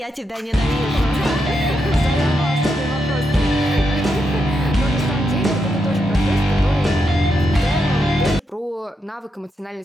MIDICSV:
0, 0, Header, 1, 6, 480
1, 0, Start_track
1, 0, Tempo, 700935
1, 368, Time_signature, 4, 2, 24, 8
1, 5748, End_track
2, 0, Start_track
2, 0, Title_t, "Lead electric guitar"
2, 0, Program_c, 0, 29
2, 841, Note_on_c, 0, 74, 85
2, 1000, Note_off_c, 0, 74, 0
2, 1003, Note_on_c, 0, 77, 78
2, 1160, Note_off_c, 0, 77, 0
2, 1163, Note_on_c, 0, 74, 88
2, 1319, Note_off_c, 0, 74, 0
2, 1322, Note_on_c, 0, 77, 80
2, 1469, Note_off_c, 0, 77, 0
2, 1472, Note_on_c, 0, 74, 76
2, 1632, Note_off_c, 0, 74, 0
2, 1634, Note_on_c, 0, 77, 68
2, 1788, Note_off_c, 0, 77, 0
2, 1791, Note_on_c, 0, 74, 86
2, 2733, Note_off_c, 0, 74, 0
2, 4697, Note_on_c, 0, 74, 96
2, 4848, Note_off_c, 0, 74, 0
2, 4852, Note_on_c, 0, 77, 77
2, 5003, Note_off_c, 0, 77, 0
2, 5006, Note_on_c, 0, 74, 90
2, 5163, Note_off_c, 0, 74, 0
2, 5172, Note_on_c, 0, 77, 78
2, 5326, Note_off_c, 0, 77, 0
2, 5335, Note_on_c, 0, 74, 86
2, 5488, Note_off_c, 0, 74, 0
2, 5496, Note_on_c, 0, 77, 76
2, 5648, Note_off_c, 0, 77, 0
2, 5652, Note_on_c, 0, 71, 94
2, 5748, Note_off_c, 0, 71, 0
2, 5748, End_track
3, 0, Start_track
3, 0, Title_t, "Overdriven electric guitar"
3, 0, Program_c, 1, 29
3, 365, Note_on_c, 1, 38, 76
3, 373, Note_on_c, 1, 45, 79
3, 382, Note_on_c, 1, 50, 82
3, 1316, Note_off_c, 1, 38, 0
3, 1321, Note_off_c, 1, 45, 0
3, 1325, Note_off_c, 1, 50, 0
3, 1325, Note_on_c, 1, 38, 59
3, 1334, Note_on_c, 1, 45, 68
3, 1343, Note_on_c, 1, 50, 74
3, 2276, Note_off_c, 1, 38, 0
3, 2281, Note_off_c, 1, 45, 0
3, 2285, Note_off_c, 1, 50, 0
3, 2286, Note_on_c, 1, 43, 75
3, 2296, Note_on_c, 1, 50, 72
3, 2305, Note_on_c, 1, 55, 83
3, 3241, Note_off_c, 1, 43, 0
3, 3242, Note_off_c, 1, 50, 0
3, 3243, Note_on_c, 1, 43, 58
3, 3256, Note_on_c, 1, 50, 66
3, 3258, Note_off_c, 1, 55, 0
3, 3261, Note_on_c, 1, 55, 68
3, 4195, Note_off_c, 1, 43, 0
3, 4202, Note_off_c, 1, 50, 0
3, 4206, Note_on_c, 1, 43, 79
3, 4214, Note_on_c, 1, 50, 78
3, 4222, Note_off_c, 1, 55, 0
3, 4224, Note_on_c, 1, 55, 78
3, 5152, Note_off_c, 1, 43, 0
3, 5160, Note_on_c, 1, 43, 64
3, 5161, Note_off_c, 1, 50, 0
3, 5171, Note_on_c, 1, 50, 64
3, 5177, Note_off_c, 1, 55, 0
3, 5180, Note_on_c, 1, 55, 73
3, 5748, Note_off_c, 1, 43, 0
3, 5748, Note_off_c, 1, 50, 0
3, 5748, Note_off_c, 1, 55, 0
3, 5748, End_track
4, 0, Start_track
4, 0, Title_t, "Picked electric bass"
4, 0, Program_c, 2, 34
4, 368, Note_on_c, 2, 38, 71
4, 834, Note_off_c, 2, 38, 0
4, 847, Note_on_c, 2, 36, 76
4, 1313, Note_off_c, 2, 36, 0
4, 1328, Note_on_c, 2, 40, 71
4, 1606, Note_off_c, 2, 40, 0
4, 1805, Note_on_c, 2, 38, 77
4, 2273, Note_off_c, 2, 38, 0
4, 2291, Note_on_c, 2, 43, 75
4, 2756, Note_off_c, 2, 43, 0
4, 2761, Note_on_c, 2, 36, 81
4, 3230, Note_off_c, 2, 36, 0
4, 3249, Note_on_c, 2, 35, 82
4, 3715, Note_off_c, 2, 35, 0
4, 3729, Note_on_c, 2, 33, 82
4, 4195, Note_off_c, 2, 33, 0
4, 4210, Note_on_c, 2, 31, 78
4, 4675, Note_off_c, 2, 31, 0
4, 4691, Note_on_c, 2, 28, 84
4, 5156, Note_off_c, 2, 28, 0
4, 5175, Note_on_c, 2, 26, 80
4, 5638, Note_off_c, 2, 26, 0
4, 5656, Note_on_c, 2, 31, 80
4, 5748, Note_off_c, 2, 31, 0
4, 5748, End_track
5, 0, Start_track
5, 0, Title_t, "Muted picked electric bass strokes"
5, 1628, Note_on_c, 9, 29, 36
5, 1696, Note_off_c, 9, 29, 0
5, 5748, End_track
6, 0, Start_track
6, 0, Title_t, "Drums"
6, 368, Note_on_c, 9, 36, 92
6, 369, Note_on_c, 9, 46, 42
6, 437, Note_off_c, 9, 36, 0
6, 437, Note_off_c, 9, 46, 0
6, 666, Note_on_c, 9, 36, 67
6, 734, Note_off_c, 9, 36, 0
6, 853, Note_on_c, 9, 46, 39
6, 860, Note_on_c, 9, 38, 87
6, 921, Note_off_c, 9, 46, 0
6, 928, Note_off_c, 9, 38, 0
6, 1328, Note_on_c, 9, 36, 97
6, 1328, Note_on_c, 9, 46, 44
6, 1397, Note_off_c, 9, 36, 0
6, 1397, Note_off_c, 9, 46, 0
6, 1489, Note_on_c, 9, 38, 29
6, 1557, Note_off_c, 9, 38, 0
6, 1808, Note_on_c, 9, 46, 50
6, 1815, Note_on_c, 9, 38, 102
6, 1877, Note_off_c, 9, 46, 0
6, 1884, Note_off_c, 9, 38, 0
6, 2289, Note_on_c, 9, 36, 98
6, 2291, Note_on_c, 9, 46, 44
6, 2357, Note_off_c, 9, 36, 0
6, 2360, Note_off_c, 9, 46, 0
6, 2587, Note_on_c, 9, 36, 77
6, 2656, Note_off_c, 9, 36, 0
6, 2766, Note_on_c, 9, 46, 40
6, 2773, Note_on_c, 9, 38, 91
6, 2835, Note_off_c, 9, 46, 0
6, 2842, Note_off_c, 9, 38, 0
6, 3249, Note_on_c, 9, 36, 100
6, 3250, Note_on_c, 9, 46, 41
6, 3317, Note_off_c, 9, 36, 0
6, 3318, Note_off_c, 9, 46, 0
6, 3403, Note_on_c, 9, 38, 29
6, 3472, Note_off_c, 9, 38, 0
6, 3726, Note_on_c, 9, 46, 47
6, 3733, Note_on_c, 9, 38, 98
6, 3794, Note_off_c, 9, 46, 0
6, 3801, Note_off_c, 9, 38, 0
6, 4209, Note_on_c, 9, 46, 42
6, 4211, Note_on_c, 9, 36, 89
6, 4278, Note_off_c, 9, 46, 0
6, 4280, Note_off_c, 9, 36, 0
6, 4509, Note_on_c, 9, 36, 70
6, 4577, Note_off_c, 9, 36, 0
6, 4684, Note_on_c, 9, 46, 42
6, 4691, Note_on_c, 9, 38, 93
6, 4753, Note_off_c, 9, 46, 0
6, 4759, Note_off_c, 9, 38, 0
6, 5173, Note_on_c, 9, 36, 99
6, 5173, Note_on_c, 9, 46, 50
6, 5241, Note_off_c, 9, 36, 0
6, 5241, Note_off_c, 9, 46, 0
6, 5649, Note_on_c, 9, 46, 51
6, 5656, Note_on_c, 9, 38, 98
6, 5718, Note_off_c, 9, 46, 0
6, 5725, Note_off_c, 9, 38, 0
6, 5748, End_track
0, 0, End_of_file